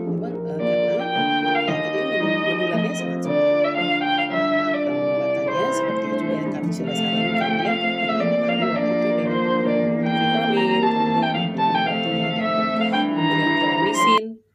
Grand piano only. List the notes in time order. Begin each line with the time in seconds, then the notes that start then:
0.06 A#1
0.33 A#4
0.61 F4
0.88 A#4
1.15 D2
1.42 F4 A#4
1.68 D#2
1.94 G4
2.20 D#4
2.47 G4
2.73 F2
2.99 C4 F4
3.25 D2
3.51 F4
3.76 D4
4.04 F4
4.31 G2
4.58 D4 F4
4.87 C2
5.17 E4
5.45 C4
5.74 E4
6.03 G2
6.31 E4
6.60 F2
6.77 C3
6.95 A3
7.13 C4
7.30 F4
7.47 A4
7.64 F4
7.83 C4
8.02 A3
8.20 F2
8.37 F3
8.57 A#3
8.74 D4
8.91 F4
9.09 A#4
9.27 F4
9.45 D4
9.62 A#3
9.79 E2
9.96 E3
10.13 A#3
10.31 C4
10.49 G4
10.66 A#4
10.82 G4
10.99 C4
11.18 A#3
11.34 F2
11.53 C3
11.69 A3
11.87 C4
12.06 C5
12.24 A4
12.40 C5
12.57 C4
12.76 A3
12.93 G2
13.11 E3
13.30 G3
13.46 E4
13.63 C5
13.81 G4
13.99 A2